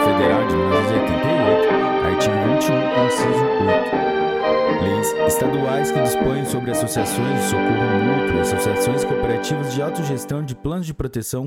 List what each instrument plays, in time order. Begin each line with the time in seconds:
Already playing: viola section F3, french horn section D4, violin section D5
0.20 double bass section D2, cello section D3, viola section A3, french horn section C4, violin section C5, taiko
0.45 double bass section D2, cello section D3, viola section G3
0.70 double bass section D2, trombone section D3 A3, cello section D3, viola section A3, trumpet D5
0.94 double bass section C2, cello section C3, viola section C4, french horn section D#4, violin section D#5, taiko
1.19 double bass section C2, cello section C3
1.43 trombone section C3 C4, french horn section A4, trumpet D#5, violin section A5
1.69 double bass section C2, cello section C3, viola section D#4, french horn section G4, violin section G5, taiko
1.94 double bass section C2, cello section C3, viola section D#4
2.18 double bass section C2, trombone section C3 C4, cello section C3, viola section D4, trumpet D#5
2.42 double bass section C2, cello section C3, viola section C4, french horn section D#4, violin section D#5, taiko
2.69 double bass section C2, cello section C3
2.93 trombone section C3 C4, french horn section B4, trumpet D#5, violin section B5
3.17 double bass section C2, cello section C3, viola section D#4, french horn section A4, violin section A5, taiko
3.42 double bass section C2, cello section C3, viola section C4
3.66 double bass section C2, cello section C3, trombone section C3 C4, viola section B3, trumpet D#5
3.92 double bass section D#2, cello section D#3, viola section A#3, french horn section G4, violin section G5, taiko
4.17 double bass section D#2, cello section D#3
4.41 trombone section D#3 A#3, french horn section C5, trumpet D#5, violin section C6
4.66 double bass section D#2, cello section D#3, viola section A3, french horn section A#4, violin section A#5, taiko
4.92 double bass section D#2, cello section D#3, viola section G3
5.17 double bass section D#2, trombone section D#3 A#3, cello section D#3, viola section C4, trumpet D#5
5.42 double bass section D#2, cello section D#3, viola section A#3, french horn section G4, violin section G5, taiko
5.68 double bass section D#2, cello section D#3
5.94 trombone section D#3 A#3, trumpet D#5
6.20 double bass section D#2, cello section D#3, taiko high
6.46 double bass section D#2, cello section D#3, taiko low-mid
6.71 double bass section D#2, cello section D#3, trombone section D#3 A#3, trumpet D#5, taiko low
6.95 double bass section G1, cello section G2, trombone section D3 B3, viola section D4 B4, french horn section G4, violin section G5, trumpet G5, concert bass drum, taiko, crash